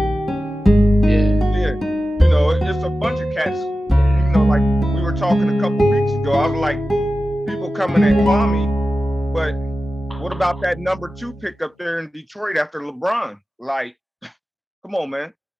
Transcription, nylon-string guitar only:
Already playing: D#3 G4
0.28 C#4
0.66 G#3
1.03 D#4
1.41 F#4
1.81 D#4
2.21 C5
2.61 F#4
3.04 C5
3.46 F#4
3.91 C#3
4.34 G#3
4.82 E4
5.30 G#3
5.79 G#4
6.33 E4
6.90 G#4
7.48 E4
7.88 C#3
7.96 G#3
8.03 G#4
8.11 C#5
8.19 E5
8.26 B5

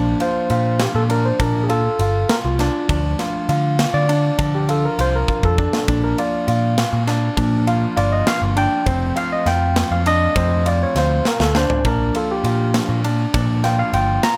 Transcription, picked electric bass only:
Already playing: A#1
0.50 A#2
0.95 A#2
1.40 A#2
1.99 G1
2.44 C2
2.89 D2
3.49 D3
3.94 D3
4.39 D3
4.99 C2
5.43 F2
5.88 A#1
6.48 A#2
6.93 A#2
7.37 A#2
7.97 G1
8.42 G1
8.86 F1
9.46 F2
9.91 F2
10.36 F2
10.95 D2
11.40 D2
11.85 A#1
12.44 A#2
12.89 A#2
13.34 A#2
13.93 G1

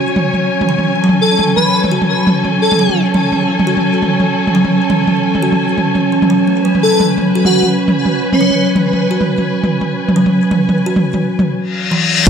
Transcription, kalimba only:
Already playing: F#4
0.69 E3
1.04 F#3
1.39 E3
1.92 F#4
2.79 F#3
3.14 E3
3.67 F#4
4.55 F#3
4.90 E3
5.42 F#4
6.12 E3
6.30 F#3
6.47 A3
6.65 F#3
7.00 E3
7.35 F#4
8.41 F#3
8.76 E3
9.11 F#4
10.16 F#3
10.51 E3
10.86 F#4
11.91 E3

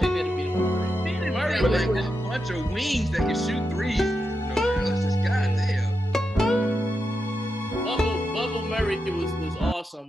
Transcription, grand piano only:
0.54 F#3 A3 C4 E4
0.59 F#4
0.82 A4
1.21 C5
1.59 G3 A3 B3 D#4 F#4
3.18 G3 A3 B3 D4 F#5
6.35 G3 A3 B3 C#4 E4
7.71 B3 C#4 E4 F#4
8.38 A4
8.80 G4
9.22 F#4
9.60 A3 C#4 D4 E4

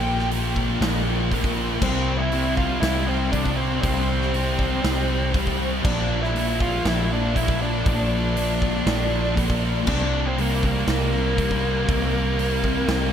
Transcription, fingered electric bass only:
Already playing: A#1
0.81 A#1
1.82 C2
2.82 C2
3.83 C2
4.84 C2
5.85 A#1
6.85 A#1
7.86 A#1
8.86 A#1
9.87 C2
10.88 C2
11.89 C2
12.88 C2

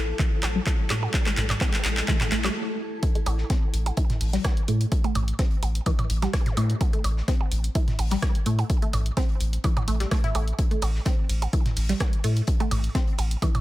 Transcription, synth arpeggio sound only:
0.19 E3
0.56 G3
0.90 A3
1.26 A3
1.61 C4
2.08 E3
2.32 A3
2.44 G3
3.15 A3
3.50 C4
3.97 E3
4.33 G3
4.68 A3
5.04 A3
5.39 C4
5.86 E3
6.22 G3
6.57 A3
6.93 A3
7.28 C4
7.75 E3
8.11 G3
8.46 A3
8.82 A3
9.17 C4
9.64 E3
9.88 A3
10.00 G3
10.11 A3
10.24 E4
10.35 A3
10.71 A3
11.06 C4
11.53 E3
11.89 G3
12.24 A3
12.60 A3
12.95 C4
13.42 E3

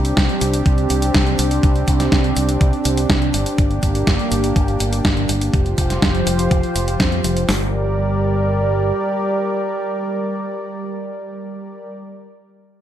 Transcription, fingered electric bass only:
Already playing: C2
0.17 C2
0.41 C2
0.66 C2
0.90 C2
1.15 C2
1.39 C2
1.63 C2
1.88 C2
2.12 C2
2.37 C2
2.61 C2
2.85 C2
3.10 C2
3.34 G1
3.58 G1
3.83 G1
4.07 G1
4.32 G1
4.56 G1
4.80 G1
5.05 G1
5.29 G1
5.54 F1
5.78 F1
6.02 F1
6.27 F1
6.51 F1
6.76 F1
7.00 F2
7.24 F1
7.49 G1

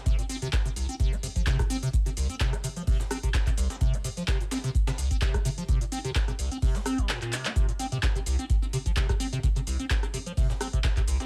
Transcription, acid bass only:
0.06 C3
0.19 A#2
0.29 C4
0.42 C3
0.66 C3
0.76 C2
0.89 C4
1.00 C3
1.12 C4
1.23 C3
1.36 F3
1.47 C3
1.59 A#2
1.70 C4
1.83 C3
2.06 C3
2.17 C2
2.30 C4
2.40 C3
2.53 C4
2.64 C3
2.76 F3
2.87 C3
3.00 A#2
3.11 C4
3.23 C3
3.47 C3
3.58 C2
3.70 C4
3.81 C3
3.94 C4
4.04 C3
4.17 F3
4.28 C3
4.41 A#2
4.51 C4
4.64 C3
4.87 C3
4.98 C2
5.11 C4
5.22 C3
5.34 C4
5.45 C3
5.58 F3
5.69 C3
5.81 A#2
5.92 C4
6.05 C3
6.28 C3
6.39 C2
6.51 C4
6.62 C3
6.75 C4
6.86 C4
6.98 G3
7.09 A#2
7.22 A#2
7.33 C3
7.45 C4
7.56 C3
7.69 A#2
7.79 C4
7.92 C3
8.03 C3
8.15 C3
8.26 C2
8.39 C4
8.62 C4
8.73 C3
8.86 F3
8.97 C3
9.09 A#2
9.20 C4
9.33 C3
9.43 C3
9.56 C3
9.67 C2
9.79 C4
10.03 C4
10.14 C3
10.26 F3
10.37 C3
10.50 A#2
10.61 C4
10.73 C3
10.84 C3
10.97 C3
11.07 C2
11.20 C4

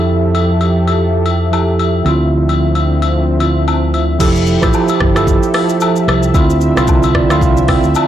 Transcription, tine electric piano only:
Already playing: F3 E4 G4 A4
1.51 F3 E4 G4 A4
2.03 D3 C4 E4
2.08 F4
3.39 D3 C4 E4 F4
4.19 F3 E4 G4 A4
4.61 F3 E4 G4 C5
5.15 F3 E4 G4 A4
6.33 D3 C4 E4 F4
6.76 D3 C4 E4 F4
7.15 D5
7.29 D3 C4 E4 F4
7.42 F5
7.68 G5
7.95 A5

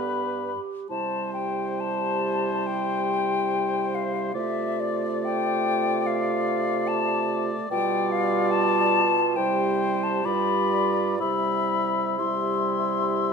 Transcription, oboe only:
Already playing: B4
0.91 C5
4.34 D5
7.71 D5
9.37 C5
10.26 D5
11.21 E5
12.18 E5

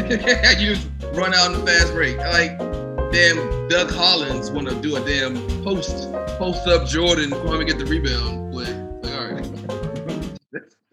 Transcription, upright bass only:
Already playing: A#1
0.20 muted upright bass stroke
0.34 C2
0.73 C#2
1.13 F2
1.53 D#2
1.91 C2
2.32 F2
2.72 C3
3.11 A#2
3.50 B2
3.76 muted upright bass stroke
3.90 C#3
4.29 A#2
4.42 G#2
4.56 F2
4.69 G#2
5.08 G2
5.48 F2
5.74 muted upright bass stroke
5.88 D#2
6.27 C#2
6.40 A#1
6.53 G1
6.66 C2
7.06 A#1
7.45 G#1
7.85 C2
8.24 F2
8.64 F#2
8.90 muted upright bass stroke
9.04 A#2
9.41 G#2
9.81 A2
10.07 muted upright bass stroke
10.21 F#2

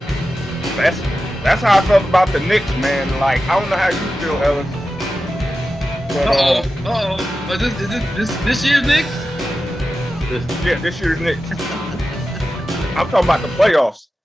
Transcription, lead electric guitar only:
4.74 A4
4.87 B4
5.02 D5
5.28 E5
5.57 E5
7.76 D5
7.90 E5
8.04 B4
8.19 D5
8.32 E5
8.45 B4
8.57 D5
8.72 E5
8.85 B4
9.13 B4
12.15 D5
12.27 E5
12.41 B4
12.55 D5
12.70 E5
12.82 B4
12.97 D5
13.10 E5
13.24 B4
13.51 B4

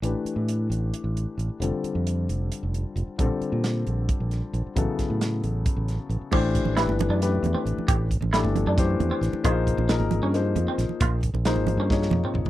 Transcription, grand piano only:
0.02 E3 A3 D4 G4 B4
1.60 D3 G3 C4 F4 A4
3.18 D3 G3 C4 F4 A4
4.76 C#3 F#3 B3 E4 A4
6.31 E3 A3 D4 G4 C5
6.76 E3 A3 D4 G4 B4
7.21 E3 A3 D4 G4 B4
8.33 E3 A3 D4 G4 A4
8.77 E3 A3 D4 G4 C5
9.44 F3 A#3 D#4 G#4 C5
9.89 F3 A#3 D#4 G#4 A#4
10.34 F3 A#3 D#4 G#4 C5
11.45 F3 A#3 D#4 G#4 C5
11.90 F3 A#3 D#4 G#4 C#5

